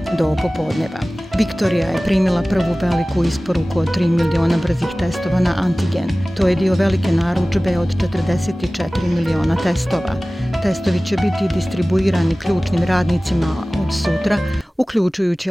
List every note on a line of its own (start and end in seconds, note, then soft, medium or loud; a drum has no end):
0.00 0.38 G3 medium
0.00 0.38 B3 medium
0.00 0.39 D4 medium
0.00 0.39 E4 medium
0.06 0.23 F#4 medium
0.06 0.39 E5 medium
0.06 ride medium
0.06 muted conga soft
0.24 0.36 D2 medium
0.37 0.52 A1 medium
0.37 0.55 E4 medium
0.37 0.97 F#5 medium
0.37 kick medium
0.37 hi-hat pedal medium
0.37 ride medium
0.54 1.19 G3 medium
0.54 1.19 B3 medium
0.54 1.19 D4 medium
0.54 1.19 E4 medium
0.54 muted fingered electric bass stroke soft
0.54 ride medium
0.70 0.84 A2 medium
0.70 snare medium
0.70 ride medium
0.70 high conga medium
1.02 1.15 A2 medium
1.02 1.10 D4 medium
1.02 kick medium
1.02 snare soft
1.02 hi-hat pedal medium
1.02 ride medium
1.02 muted conga soft
1.18 1.26 E4 medium
1.18 muted fingered electric bass stroke soft
1.18 ride medium
1.32 1.47 A1 medium
1.32 2.11 G3 medium
1.32 2.11 B3 medium
1.32 2.11 D4 medium
1.32 2.11 E4 medium
1.32 1.62 E5 medium
1.32 kick loud
1.32 ride medium
1.32 muted conga soft
1.50 1.66 D4 medium
1.64 1.78 A2 medium
1.64 1.97 C#5 medium
1.64 hi-hat pedal medium
1.64 ride medium
1.64 muted conga soft
1.82 2.08 A2 medium
1.82 kick medium
1.82 snare soft
1.94 2.12 E4 medium
1.94 2.61 D5 medium
1.94 snare loud
1.94 ride medium
1.94 high conga medium
1.94 low conga medium
2.13 kick medium
2.27 2.54 A1 medium
2.27 2.93 G3 medium
2.27 2.93 B3 medium
2.27 2.93 D4 medium
2.27 2.44 G4 medium
2.27 2.94 G4 medium
2.27 hi-hat pedal medium
2.27 ride medium
2.45 kick medium
2.45 ride medium
2.58 2.99 A1 medium
2.58 2.76 F#4 medium
2.58 2.89 E5 medium
2.58 ride medium
2.58 muted conga soft
2.91 3.08 E4 medium
2.91 3.51 G5 medium
2.91 kick medium
2.91 hi-hat pedal medium
2.91 ride medium
2.91 high conga medium
3.08 3.35 C#2 medium
3.08 3.55 G3 medium
3.08 3.53 B3 medium
3.08 3.55 D4 medium
3.08 3.53 E4 medium
3.08 snare soft
3.08 ride medium
3.23 snare loud
3.23 ride medium
3.23 high conga medium
3.54 3.96 F#1 medium
3.54 4.58 G#3 medium
3.54 4.58 B3 medium
3.54 4.58 C#4 medium
3.54 3.63 C#4 medium
3.54 4.58 E4 medium
3.54 kick medium
3.54 hi-hat pedal medium
3.54 ride medium
3.54 muted conga soft
3.71 3.79 E4 medium
3.71 ride medium
3.86 4.20 B4 medium
3.86 ride medium
3.86 muted conga soft
4.03 4.19 C#4 medium
4.03 muted fingered electric bass stroke soft
4.18 4.45 F#1 medium
4.18 4.84 A#4 medium
4.18 hi-hat pedal medium
4.18 ride soft
4.18 muted conga soft
4.35 kick medium
4.35 snare soft
4.35 ride medium
4.50 4.66 E4 medium
4.50 snare loud
4.50 ride medium
4.50 high conga medium
4.67 4.80 B1 medium
4.67 kick medium
4.82 5.46 G#3 medium
4.82 5.47 B3 medium
4.82 5.47 C#4 medium
4.82 5.47 F#4 medium
4.82 4.98 G4 medium
4.82 5.16 B4 medium
4.82 hi-hat pedal medium
4.82 ride soft
4.82 high conga medium
4.99 5.12 F#1 medium
4.99 kick medium
4.99 ride medium
5.13 5.30 F#4 medium
5.13 8.28 C#5 medium
5.13 muted fingered electric bass stroke soft
5.13 ride medium
5.13 muted conga soft
5.30 5.43 B1 medium
5.45 5.59 F#1 medium
5.45 5.61 E4 medium
5.45 kick medium
5.45 hi-hat pedal medium
5.45 ride medium
5.62 6.27 G#3 medium
5.62 6.27 B3 medium
5.62 6.27 C#4 medium
5.62 6.27 E4 medium
5.62 muted fingered electric bass stroke soft
5.62 ride medium
5.77 5.91 F#2 medium
5.77 snare loud
5.77 ride medium
5.77 high conga medium
6.08 6.23 F#2 medium
6.08 6.17 C#4 medium
6.08 kick medium
6.08 hi-hat pedal medium
6.08 ride medium
6.08 muted conga soft
6.26 6.33 E4 medium
6.26 muted fingered electric bass stroke soft
6.26 ride medium
6.39 6.55 F#1 medium
6.39 7.18 G#3 medium
6.39 7.18 B3 medium
6.39 7.19 C#4 medium
6.39 7.18 E4 loud
6.39 kick loud
6.39 ride medium
6.39 muted conga soft
6.57 6.73 C#4 medium
6.72 6.86 F#2 medium
6.72 hi-hat pedal medium
6.72 ride medium
6.90 7.16 F#2 medium
6.90 kick medium
6.90 snare soft
7.04 7.21 E4 medium
7.04 snare medium
7.04 ride medium
7.04 high conga medium
7.04 low conga medium
7.21 kick medium
7.34 7.63 F#1 medium
7.34 8.00 G#3 medium
7.34 8.00 B3 medium
7.34 8.00 C#4 medium
7.34 8.00 E4 loud
7.34 7.52 G4 medium
7.34 hi-hat pedal medium
7.34 ride medium
7.34 low conga medium
7.53 kick medium
7.53 ride medium
7.67 8.08 F#1 medium
7.67 7.83 F#4 medium
7.67 ride medium
7.67 muted conga soft
7.98 8.16 E4 medium
7.98 kick medium
7.98 hi-hat pedal medium
7.98 ride medium
7.98 high conga medium
8.13 8.43 F#1 medium
8.13 8.80 G#3 medium
8.13 8.80 B3 medium
8.13 8.80 C#4 medium
8.13 8.80 F#4 medium
8.13 ride medium
8.18 snare soft
8.30 high tom soft
8.30 high conga medium
8.62 8.72 C#4 medium
8.62 kick medium
8.62 hi-hat pedal medium
8.62 muted conga soft
8.80 8.88 E4 medium
8.80 floor tom medium
8.93 9.09 F#1 medium
8.93 9.73 G#3 medium
8.93 9.73 B3 medium
8.93 9.73 C#4 medium
8.93 9.74 E4 medium
8.93 9.00 B4 medium
8.93 kick loud
8.93 crash medium
9.12 9.28 C#4 medium
9.26 9.54 F#1 medium
9.26 9.59 A#4 medium
9.26 hi-hat pedal medium
9.26 ride medium
9.44 kick medium
9.44 ride medium
9.56 9.74 E4 medium
9.56 9.87 B4 medium
9.56 snare loud
9.56 ride medium
9.76 9.88 B1 medium
9.76 kick medium
9.86 10.55 G#3 medium
9.86 10.54 C#5 medium
9.90 10.56 B3 medium
9.90 10.56 C#4 medium
9.90 10.56 F#4 medium
9.90 10.07 G4 medium
9.90 hi-hat pedal medium
9.90 ride medium
10.07 10.20 F#1 medium
10.07 kick medium
10.07 ride soft
10.22 10.38 F#4 medium
10.22 muted fingered electric bass stroke soft
10.22 ride medium
10.39 10.52 B1 medium
10.53 10.68 F#1 medium
10.53 10.71 E4 medium
10.53 11.14 E5 medium
10.53 kick medium
10.53 hi-hat pedal medium
10.53 ride medium
10.70 11.35 G#3 medium
10.70 11.36 B3 medium
10.70 11.36 C#4 medium
10.70 11.36 E4 medium
10.70 muted fingered electric bass stroke soft
10.70 ride medium
10.86 11.00 F#2 medium
10.86 snare medium
10.86 ride medium
11.18 11.32 F#2 medium
11.18 11.26 C#4 medium
11.18 11.35 F#5 loud
11.18 kick medium
11.18 hi-hat pedal medium
11.18 ride medium
11.32 11.42 E4 medium
11.32 12.25 E5 medium
11.32 muted fingered electric bass stroke soft
11.32 ride medium
11.50 11.64 F#1 medium
11.50 12.29 G#3 medium
11.50 12.29 B3 medium
11.50 12.29 C#4 medium
11.50 12.29 E4 medium
11.50 kick loud
11.50 ride medium
11.67 11.83 C#4 medium
11.82 11.96 F#2 medium
11.82 hi-hat pedal medium
11.82 ride medium
11.99 12.25 F#2 medium
11.99 kick medium
11.99 ride medium
12.14 12.30 E4 medium
12.14 snare loud
12.14 ride medium
12.31 kick medium
12.44 12.73 F#1 medium
12.44 13.10 G#3 medium
12.44 13.10 B3 medium
12.44 13.10 C#4 medium
12.44 13.10 F#4 loud
12.44 12.62 G4 medium
12.44 12.61 C#5 medium
12.44 hi-hat pedal medium
12.44 ride medium
12.62 12.77 D5 medium
12.62 kick medium
12.62 ride medium
12.77 13.18 F#1 medium
12.77 12.93 F#4 medium
12.77 13.07 E5 medium
12.77 ride medium
13.09 13.25 E4 medium
13.09 13.26 G5 medium
13.09 kick medium
13.09 hi-hat pedal medium
13.09 ride medium
13.26 13.52 C#2 medium
13.26 13.73 G#3 medium
13.26 13.73 B3 medium
13.26 13.73 C#4 medium
13.26 13.72 E4 medium
13.26 13.40 F#5 medium
13.26 snare soft
13.26 ride medium
13.41 13.71 G#5 medium
13.41 snare medium
13.41 ride medium
13.72 14.14 D2 medium
13.72 14.61 G3 medium
13.72 14.61 A3 medium
13.72 14.61 C4 medium
13.72 13.82 C4 medium
13.72 14.61 E4 medium
13.72 14.03 A5 medium
13.72 kick medium
13.72 hi-hat pedal medium
13.72 ride medium
13.89 13.97 E4 medium
13.89 ride medium
14.05 14.35 D5 medium
14.05 ride medium
14.22 14.38 C4 medium
14.22 muted fingered electric bass stroke soft
14.37 14.61 D2 medium
14.37 14.61 C5 medium
14.37 hi-hat pedal medium
14.37 ride soft
14.53 kick medium
14.53 ride medium